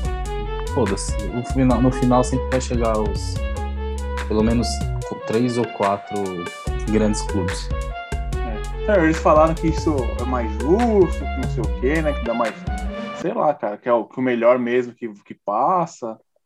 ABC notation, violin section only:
X:1
M:4/4
L:1/8
Q:1/4=145
K:F#m
V:1 name="Violin section"
F G A B z c ^e z | F G A B z c A2 | c G A B z c ^e z | B c d ^e z f d2 |
F G A B z c ^e z | F G A B z c A2 | c G A B z c ^e z | B c d ^e z f d2 |]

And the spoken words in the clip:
Foda-se. No final sempre vai chegar os. Pelo menos três ou quatro grandes clubes. É, eles falaram que isso é mais justo, que não sei o quê, né? Que dá mais. Sei lá, cara, que é o, que o melhor mesmo que, que passa.